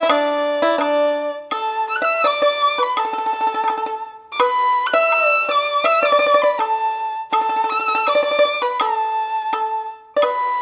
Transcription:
Already playing: E5
0.03 E4
0.09 D4 D5, high woodblock
0.62 E4
0.78 D4 D5, high woodblock, low woodblock
1.51 A4 A5, high woodblock
1.89 E6
1.95 F#6
2.02 E5 E6
2.24 D5 D6, high woodblock, low woodblock
2.42 D5 D6
2.78 B4 B5
2.97 A4 A5, high woodblock
3.05 A4
3.13 A4
3.18 A4
3.26 A4
3.33 A4
3.41 A4
3.47 A4
3.54 A4
3.64 A4
3.68 A4, high woodblock, low woodblock
3.78 A4
3.86 A4
4.32 D6
4.39 B4 B5, high woodblock
4.86 F#6
4.93 E5 E6
5.12 high woodblock, low woodblock
5.27 D5
5.49 D5 D6
5.84 E5 E6, high woodblock
6.03 D5 D6
6.12 D5
6.19 D5
6.26 D5
6.34 D5
6.42 D5 B5
6.59 A4 A5, high woodblock, low woodblock
7.32 A4 A5, high woodblock
7.41 A4
7.49 A4
7.56 A4
7.64 A4
7.70 A4 E6
7.79 A4
7.88 A4
7.95 A4
8.07 D5 D6, high woodblock, low woodblock
8.15 D5
8.23 D5 D6
8.31 D5
8.39 D5
8.45 D5
8.62 B4 B5
8.80 A4 A5, high woodblock
9.53 A4, high woodblock, low woodblock
10.16 D5
10.22 B4 B5, high woodblock

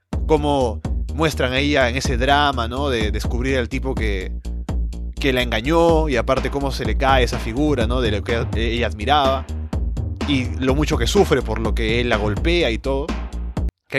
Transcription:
0.13 D#2, kick, closed hi-hat
0.37 D#2, closed hi-hat
0.61 D#2, closed hi-hat
0.85 D#2, kick, closed hi-hat
1.09 D#2, closed hi-hat
1.33 D#2, closed hi-hat
1.57 D#2, closed hi-hat
1.81 D#2, closed hi-hat
2.05 D#2, kick, closed hi-hat
2.29 D#2, closed hi-hat
2.53 D#2, closed hi-hat
2.77 D#2, closed hi-hat
3.01 D#2, kick, closed hi-hat
3.25 D#2, kick, closed hi-hat
3.49 D#2, closed hi-hat
3.73 A#1, closed hi-hat
3.97 kick, closed hi-hat
4.21 A#1, closed hi-hat
4.45 A#1, closed hi-hat
4.69 A#1, kick, closed hi-hat
4.93 A#1, closed hi-hat
5.17 A#1, closed hi-hat
5.41 A#1, closed hi-hat
5.65 A#1, closed hi-hat
5.89 A#1, kick, closed hi-hat
6.13 A#1, closed hi-hat
6.37 A#1, snare, closed hi-hat
6.61 A#1, closed hi-hat
6.85 A#1, kick, closed hi-hat
7.09 A#1, kick, closed hi-hat, mid tom
7.33 A#1, snare, closed hi-hat
7.57 A#1, closed hi-hat
7.69 mid tom
7.81 D#2, kick, closed hi-hat
8.05 D#2, closed hi-hat, mid tom
8.29 D#2, snare, closed hi-hat
8.41 mid tom
8.53 D#2, kick, closed hi-hat
8.77 D#2, closed hi-hat
9.01 D#2, closed hi-hat
9.25 D#2, snare, closed hi-hat
9.49 D#2, closed hi-hat
9.73 D#2, kick, closed hi-hat
9.97 D#2, closed hi-hat, mid tom
10.21 D#2, snare, closed hi-hat
10.33 mid tom
10.45 D#2, closed hi-hat
10.69 D#2, kick, closed hi-hat
10.93 D#2, kick, closed hi-hat
11.17 D#2, snare, closed hi-hat
11.41 A#1, closed hi-hat
11.65 kick, closed hi-hat
11.89 A#1, closed hi-hat, mid tom
12.13 A#1, snare, closed hi-hat
12.25 mid tom
12.37 A#1, kick, closed hi-hat
12.61 A#1, closed hi-hat
12.85 A#1, closed hi-hat
13.09 A#1, snare, closed hi-hat
13.33 A#1, closed hi-hat
13.57 A#1, kick, closed hi-hat

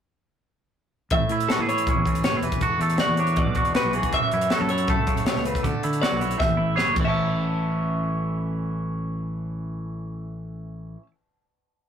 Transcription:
1.10 A1 A2 E5, kick, closed hi-hat
1.29 A2 E4, closed hi-hat
1.40 closed hi-hat
1.49 E3 F#4 A4, snare, closed hi-hat
1.59 A2 G#4
1.69 E4 C#5, closed hi-hat
1.78 closed hi-hat
1.87 C#4, kick, closed hi-hat
1.96 E2
2.06 A1 A2, kick, closed hi-hat
2.15 closed hi-hat
2.24 C#4 C#5, snare, closed hi-hat
2.32 F#1 E4
2.42 E1 E3 B4, closed hi-hat
2.52 kick, closed hi-hat
2.61 F#4 A4, kick, closed hi-hat
2.79 E2 A3 A4, closed hi-hat
2.90 closed hi-hat
2.98 F#4 D5, snare, closed hi-hat
3.08 E2
3.17 D4 C#5, closed hi-hat
3.27 closed hi-hat
3.36 B2 D5, kick, closed hi-hat
3.46 B1
3.55 E1 F#4, kick, closed hi-hat
3.65 closed hi-hat
3.75 F#4 B4, snare, closed hi-hat
3.85 B1
3.93 E3 G#4, closed hi-hat
4.03 kick, closed hi-hat
4.12 F#1 F#2 E5, kick, closed hi-hat
4.31 F#2 E4, closed hi-hat
4.41 closed hi-hat
4.50 F#3 F#4 A4, snare, closed hi-hat
4.61 F#2 A4
4.69 E4 C#5, closed hi-hat
4.78 closed hi-hat
4.88 A3 A4, kick, closed hi-hat
4.98 C#2
5.07 F#1 C#3, kick, closed hi-hat
5.17 closed hi-hat
5.26 B2 C#5, snare, closed hi-hat
5.36 C#2, snare
5.45 C#3 B4, closed hi-hat
5.55 kick, closed hi-hat
5.63 D2 D3 A4, kick, closed hi-hat
5.83 D3 E4, closed hi-hat
5.93 closed hi-hat
6.02 F#3 F#4 D5, snare, closed hi-hat
6.12 B1
6.20 E4 C#5, closed hi-hat
6.31 closed hi-hat
6.38 A1 A2 E5, kick, snare
6.49 E2
6.57 A1 E4
6.76 F#1 E3 G#4 C#5, snare
6.94 A1 A2, kick, crash
7.00 E3 C#5
7.05 C#4 E5
7.09 E4 A5

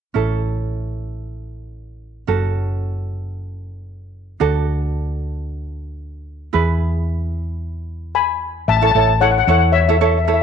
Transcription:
0.14 A1 C#4 E4 A4
2.27 F#1 C#4 F#4 A4
4.40 D2 D4 F#4 A4
6.53 E2 E4 G#4 B4
8.15 G#5 B5
8.68 A1 E5 A5
8.77 A5
8.81 E4 A4 C#5 A5
8.91 A1 E4 A4 A5
8.96 C#5 A5
9.07 A5
9.21 E4 A4 C#5 F#5
9.31 F#5
9.38 F#5
9.44 E2 F#5
9.48 E4 A4 C#5 F#5
9.58 F#5
9.72 C#5 E5
9.81 E5
9.88 E4 A4 C#5 E5
9.96 E5
10.01 E4 A4 C#5 E5
10.11 E5
10.18 E5
10.25 E4 A4 C#5 E5
10.34 E5

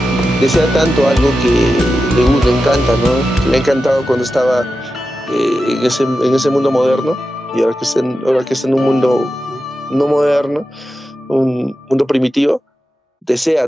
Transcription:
Already playing: B1 B2 F#3 B3 D4 A4 D6
0.08 D6
0.17 D6
0.23 D6, ride
0.33 D6
0.40 D6
0.48 D6
0.54 B1 F#5 F#6, snare, ride
0.85 A5, ride
0.94 A5
1.01 A5
1.09 A5
1.15 B1 B2 F#3 B3 B4 A5 D6, kick, ride
1.23 A5
1.30 A5
1.37 A5
1.45 B1 A5, ride
1.52 A5
1.60 A5
1.67 A5
1.75 B1 A5
1.79 F#5 D6, snare, ride
2.10 B1 C#5 F#6, ride
2.27 kick
2.41 B1 B2 F#3 B3 D5, kick, ride
2.51 D5
2.59 D5
2.66 D5
2.74 B1 D5, ride
3.05 B1 E5 D6, snare, ride
3.15 E5
3.22 E5
3.31 E5
3.37 G1 E5 F#6, kick, ride
3.46 E5
3.54 E5
3.64 E5
3.69 D2 F#5
4.00 A2
4.32 A2
4.63 A3
4.95 E4 A5
5.27 D3 D5
5.58 A2 E5
5.90 D3 D5
6.22 A2
6.54 E3
6.86 A3
7.18 E4
7.49 A4
7.81 D4
8.13 A3
8.45 D4
8.76 D2 A2 D3 A3 D5
8.80 F#4

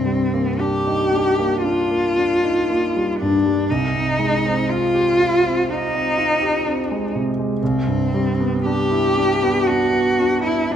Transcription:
Already playing: C2 G2 C4
0.05 G3
0.34 A#3
0.60 D4 G4
0.87 D#4
1.14 D4
1.39 A#3
1.64 D4 F4
1.91 A#3
2.18 D4
2.44 D#4
2.69 A#3
2.96 G3
3.20 G2 D4
3.46 G3
3.70 C2 D#4
3.95 C3
4.19 G#3
4.46 C4
4.69 F4
4.94 G4
5.19 F4
5.44 C4
5.69 D#4 F4
5.95 C4
6.17 F4
6.42 G4
6.66 C4
6.91 G#3
7.15 C3
7.39 G#3
7.63 C2 C4
7.87 G2
8.14 G3
8.40 B3
8.66 D4 G4
8.91 E4
9.18 D4
9.43 B3
9.66 D4 F#4
9.93 B3
10.20 D4
10.44 E4
10.71 B3 D4

